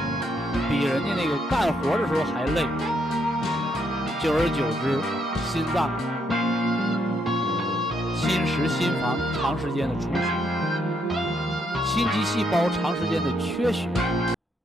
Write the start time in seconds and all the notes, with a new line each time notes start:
Already playing: G1 A#2 F3 A#3 C#4 F4 A#4 C#5 F5 G#5 C#6
0.22 A#3 C#4 F4 A#4 G5, closed hi-hat
0.37 A#1
0.53 A#2 F3 A#3 C#4 F4 A#4 F5, kick, closed hi-hat
0.86 A#3 C#4 F4 A#4, closed hi-hat
1.03 D#2
1.17 A#3 C#4 F4 A#4 D#5, closed hi-hat
1.49 F2 A#3 C#4 F4 A#4, kick, snare, closed hi-hat
1.81 A#3 C#4 F4 A#4, closed hi-hat
2.13 G2 A#3 C#4 F4 A#4, closed hi-hat
2.46 D#2 D#3 G3 A#3 G4 A#4 D#5 G5 D#6, kick, closed hi-hat
2.77 G3 G4 A#4, closed hi-hat
2.81 A#4
2.95 D#2
3.10 G3 A#3 G4 A#4, closed hi-hat
3.42 D#2 G3 G4 A#4 C#5, snare, closed hi-hat
3.74 C2 G3 A#3 G4 A#4 D#5, closed hi-hat
4.06 G3 G4 A#4 F5, closed hi-hat
4.22 D#2
4.37 D#3 G3 A#3 G4 A#4 D#5 C#6, kick, closed hi-hat
4.69 G3 G4 A#4, closed hi-hat
4.84 G2 E5
4.96 D#5
5.01 G3 A#3 G4 A#4, closed hi-hat
5.09 E5
5.21 D#5
5.33 A#1 G3 G4 A#4, kick, snare, closed hi-hat
5.65 G3 A#3 G4 A#4, closed hi-hat
5.97 C3 G3 G4 A#4, closed hi-hat
6.29 A#2 F3 A#3 C#4 F4 A#4 C5 F5 C6
6.79 G3
7.27 A#2 C#5
7.43 G2
7.60 C#5
7.90 A#1 D#5
8.22 D#2 D#3 F3 G3 A#3 D#4 F4 G4 A#4 F5
8.71 C3
9.18 D#2
9.34 C2
9.82 A#1
10.13 F2 F3 G3 G#3 F4 G4 C5 G5
10.22 G#5
10.30 G5
10.62 D#3
11.10 F2 F5
11.26 D#2
11.74 C2 C#5
12.04 G#2 G#3 A#3 D#4 G#4 A#4 D#5
12.54 F3
13.02 G#2
13.17 F2
13.64 F2
13.95 A#1 A#2 F3 A#3 C#4 F4 C5 G5, kick, closed hi-hat
14.28 closed hi-hat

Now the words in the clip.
比人家那个干活的时候还累，久而久之，心脏、心室、心房长时间的充血，心肌细胞长时间的缺血，